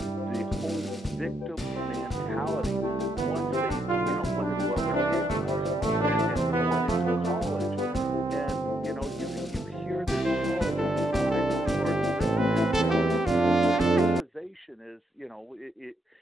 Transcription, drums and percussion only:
0.34 snare
0.51 concert bass drum, snare
1.05 concert bass drum, snare
1.58 concert bass drum, snare, crash
1.93 snare
2.10 concert bass drum, snare
2.46 snare
2.63 concert bass drum, snare
2.99 snare
3.17 concert bass drum, snare
3.35 snare
3.52 snare
3.70 concert bass drum, snare
4.06 snare
4.24 concert bass drum, snare
4.59 snare
4.76 concert bass drum, snare
5.12 snare
5.30 concert bass drum, snare
5.47 snare
5.65 snare
5.82 concert bass drum, snare, crash
6.18 snare
6.36 concert bass drum, snare
6.71 snare
6.88 concert bass drum, snare
7.24 snare
7.41 concert bass drum, snare
7.59 snare
7.77 snare
7.95 concert bass drum, snare
8.30 snare
8.48 concert bass drum, snare
8.84 snare
9.01 concert bass drum, snare
9.54 concert bass drum, snare
10.08 concert bass drum, snare, crash
10.43 snare
10.61 concert bass drum, snare
10.96 snare
11.14 concert bass drum, snare
11.50 snare
11.67 concert bass drum, snare
11.85 snare
12.03 snare
12.20 concert bass drum, snare
12.56 snare
12.73 concert bass drum, snare
13.09 snare
13.27 concert bass drum, snare
13.62 snare
13.80 concert bass drum, snare
13.97 snare
14.15 snare

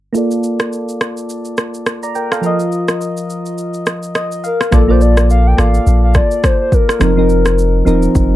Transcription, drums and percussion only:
0.15 shaker
0.31 shaker
0.43 shaker
0.60 cross-stick, shaker
0.73 shaker
0.89 shaker
1.01 cross-stick, shaker
1.17 shaker
1.30 shaker
1.45 shaker
1.57 cross-stick, shaker
1.74 shaker
1.86 cross-stick, shaker
2.03 shaker
2.15 shaker
2.32 cross-stick, shaker
2.43 shaker
2.60 shaker
2.72 shaker
2.88 cross-stick, shaker
3.01 shaker
3.17 shaker
3.30 shaker
3.46 shaker
3.58 shaker
3.74 shaker
3.86 cross-stick, shaker
4.03 shaker
4.15 cross-stick, shaker
4.32 shaker
4.44 shaker
4.61 cross-stick, shaker
4.72 kick, cross-stick, shaker
5.01 shaker
5.17 cross-stick, shaker
5.30 shaker
5.58 cross-stick, shaker
5.74 shaker
5.87 shaker
6.14 kick, cross-stick, shaker
6.31 shaker
6.44 kick, cross-stick, shaker
6.72 kick, shaker
6.89 cross-stick, shaker
7.01 cross-stick, shaker
7.29 shaker
7.46 cross-stick, shaker
7.59 shaker
7.87 shaker
8.03 shaker
8.15 kick, shaker

